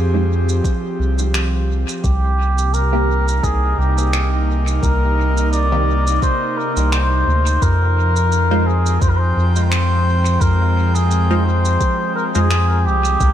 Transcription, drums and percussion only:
0.49 shaker
0.64 kick, shaker
1.19 shaker
1.34 finger snap, shaker
1.89 shaker
2.04 kick, shaker
2.58 shaker
2.74 shaker
3.28 shaker
3.43 kick, shaker
3.98 shaker
4.13 finger snap, shaker
4.68 shaker
4.83 kick, shaker
5.37 shaker
5.53 shaker
6.07 shaker
6.22 kick, shaker
6.77 shaker
6.92 finger snap, shaker
7.47 shaker
7.62 kick, shaker
8.16 shaker
8.32 shaker
8.86 shaker
9.02 kick, shaker
9.56 shaker
9.72 finger snap, shaker
10.26 shaker
10.41 kick, shaker
10.96 shaker
11.11 shaker
11.65 shaker
11.81 kick, shaker
12.35 shaker
12.51 finger snap, shaker
13.05 shaker
13.20 kick, shaker

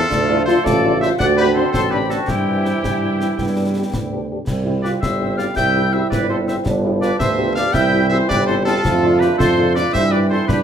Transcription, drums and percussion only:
0.11 concert bass drum, snare, crash
0.48 snare
0.66 concert bass drum, snare
1.03 snare
1.20 concert bass drum, snare
1.74 concert bass drum, snare
2.10 snare
2.28 concert bass drum, snare
2.65 snare
2.84 concert bass drum, snare
3.21 snare
3.38 concert bass drum, snare
3.94 concert bass drum, snare
4.47 concert bass drum, snare, crash
4.85 snare
5.03 concert bass drum, snare
5.39 snare
5.57 concert bass drum, snare
6.12 concert bass drum, snare
6.48 snare
6.66 concert bass drum, snare
7.02 snare
7.20 concert bass drum, snare
7.56 snare
7.74 concert bass drum, snare
8.30 concert bass drum, snare
8.67 snare
8.85 concert bass drum, snare, crash
9.21 snare
9.40 concert bass drum, snare
9.76 snare
9.95 concert bass drum, snare
10.49 concert bass drum, snare

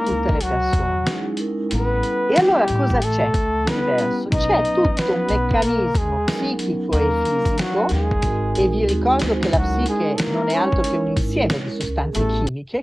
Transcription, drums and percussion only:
0.06 closed hi-hat
0.29 kick
0.41 closed hi-hat
0.73 kick, closed hi-hat
1.07 snare, closed hi-hat
1.37 closed hi-hat
1.71 closed hi-hat
2.03 closed hi-hat
2.36 snare, closed hi-hat
2.68 closed hi-hat
2.90 kick
3.02 closed hi-hat
3.34 kick, closed hi-hat
3.67 snare, closed hi-hat
3.98 closed hi-hat
4.32 kick, closed hi-hat
4.65 closed hi-hat
4.85 kick
4.97 snare, closed hi-hat
5.29 closed hi-hat
5.51 kick
5.62 closed hi-hat
5.95 kick, closed hi-hat
6.28 snare, closed hi-hat
6.59 closed hi-hat
6.93 closed hi-hat
7.25 closed hi-hat
7.45 kick, closed hi-hat
7.58 snare, closed hi-hat
7.89 snare, closed hi-hat
8.11 kick
8.22 kick, closed hi-hat
8.55 closed hi-hat
8.89 closed hi-hat
9.19 snare, closed hi-hat
9.43 snare
9.53 kick, closed hi-hat
9.86 closed hi-hat
10.18 snare, closed hi-hat
10.50 closed hi-hat
10.72 kick
10.84 closed hi-hat
11.16 kick, closed hi-hat
11.50 snare, closed hi-hat
11.81 closed hi-hat
12.15 closed hi-hat

